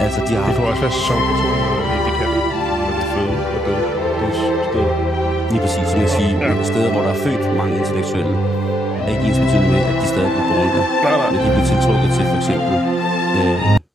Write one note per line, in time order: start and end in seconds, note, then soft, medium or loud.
0.00 0.18 C2 medium
0.00 0.26 G3 soft
0.00 0.26 C4 soft
0.00 0.27 G4 soft
0.00 1.06 G4 medium
0.00 0.27 E5 soft
0.00 0.68 E5 medium
0.27 0.97 C2 medium
0.27 0.66 G3 soft
0.27 0.66 C4 soft
0.27 0.66 G4 soft
0.27 0.67 E5 soft
0.66 1.03 G3 soft
0.66 1.03 C4 soft
0.66 1.04 G4 soft
0.66 1.04 E5 soft
0.66 1.81 C6 medium
1.04 1.73 C2 medium
1.04 1.40 G3 soft
1.04 1.40 C4 soft
1.04 1.41 G4 soft
1.04 1.82 A4 medium
1.04 1.41 E5 soft
1.41 1.79 G3 soft
1.41 1.79 C4 soft
1.41 1.80 G4 medium
1.41 1.80 E5 soft
1.80 2.46 D2 medium
1.80 2.15 G3 soft
1.80 2.15 F4 medium
1.80 2.17 G4 soft
1.80 2.19 G4 medium
1.80 2.18 D5 soft
1.80 2.53 B5 medium
2.17 2.51 G3 soft
2.17 2.55 E4 medium
2.17 2.51 F4 soft
2.17 2.54 G4 soft
2.17 2.53 D5 soft
2.52 3.19 D2 medium
2.52 2.89 G3 soft
2.52 2.89 F4 soft
2.52 3.27 F4 soft
2.52 2.91 G4 soft
2.52 2.90 D5 soft
2.52 3.26 A5 medium
2.90 3.26 G3 soft
2.90 3.26 F4 soft
2.90 3.27 G4 medium
2.90 3.27 D5 medium
3.26 3.89 D2 medium
3.26 3.62 G3 soft
3.26 3.61 F4 medium
3.26 3.63 G4 medium
3.26 3.62 G4 soft
3.26 3.96 B4 medium
3.26 3.62 D5 medium
3.63 3.97 G3 soft
3.63 3.97 F4 medium
3.63 3.97 G4 soft
3.63 4.72 A4 medium
3.63 3.98 D5 medium
3.97 4.64 E2 medium
3.97 4.32 G3 medium
3.97 4.32 E4 medium
3.97 4.33 G4 soft
3.97 5.13 C5 medium
3.97 4.33 C5 medium
4.34 4.72 G3 soft
4.34 4.72 E4 soft
4.34 4.73 G4 soft
4.34 4.73 C5 soft
4.73 5.44 E2 medium
4.73 5.12 G3 soft
4.73 5.12 E4 soft
4.73 5.12 G4 soft
4.73 5.13 G4 medium
4.73 5.13 C5 soft
5.11 5.53 G3 soft
5.11 5.53 E4 soft
5.11 5.53 G4 soft
5.11 5.53 G4 medium
5.11 5.53 C5 soft
5.11 5.53 G5 medium
5.52 6.29 F2 medium
5.52 5.95 D3 soft
5.52 5.95 D4 soft
5.52 5.94 A4 soft
5.52 6.38 A4 medium
5.52 5.94 C5 soft
5.52 5.94 F5 medium
5.94 6.39 D3 soft
5.94 6.39 D4 soft
5.94 6.39 A4 soft
5.94 6.38 C5 soft
5.94 6.37 E5 medium
6.38 7.19 G2 soft
6.38 6.85 D3 soft
6.38 6.84 D4 soft
6.38 6.83 G4 soft
6.38 8.61 G4 soft
6.38 6.83 C5 soft
6.38 7.27 E5 medium
6.84 7.30 D3 soft
6.84 7.30 D4 soft
6.84 7.28 G4 soft
6.84 7.27 C5 soft
7.28 8.07 G2 soft
7.28 7.74 D3 soft
7.28 7.74 D4 soft
7.28 7.73 G4 soft
7.28 7.73 C5 soft
7.28 8.17 D5 soft
7.74 8.17 D3 soft
7.74 8.17 D4 soft
7.74 8.16 G4 soft
7.74 8.16 C5 soft
8.17 8.93 G2 soft
8.17 8.60 D3 soft
8.17 8.60 D4 soft
8.17 8.59 G4 soft
8.17 8.59 B4 soft
8.17 8.98 C5 medium
8.60 9.03 D3 soft
8.60 9.03 D4 soft
8.60 9.02 G4 soft
8.60 9.01 B4 soft
9.01 9.70 C2 medium
9.01 9.70 C3 medium
9.01 11.36 E3 medium
9.01 9.21 G3 medium
9.01 13.55 C4 medium
9.01 13.54 C5 medium
9.01 10.24 E5 medium
9.22 9.42 C4 medium
9.42 9.62 E4 soft
9.62 9.83 G4 medium
9.84 10.05 E4 soft
10.06 10.26 C4 soft
10.25 10.45 G3 medium
10.25 11.37 A5 medium
10.44 10.64 C4 medium
10.63 10.82 E4 medium
10.81 11.01 G4 medium
11.01 11.20 E4 medium
11.20 11.39 C4 soft
11.38 12.01 C2 medium
11.38 12.01 C3 medium
11.38 13.78 F3 medium
11.38 11.56 A3 medium
11.38 12.49 G5 medium
11.57 11.76 C4 medium
11.76 11.94 F4 soft
11.93 12.12 A4 medium
12.11 12.30 F4 soft
12.28 12.48 C4 medium
12.47 12.67 A3 medium
12.47 12.86 F5 medium
12.67 12.85 C4 soft
12.84 13.04 F4 medium
12.84 13.58 A5 medium
13.03 13.22 A4 medium
13.22 13.40 F4 medium
13.38 13.58 C4 medium
13.58 13.78 G#1 medium
13.58 13.78 G#2 medium
13.58 13.75 G#3 medium
13.58 13.78 C4 medium
13.58 13.78 D#5 medium
13.58 13.78 A#5 medium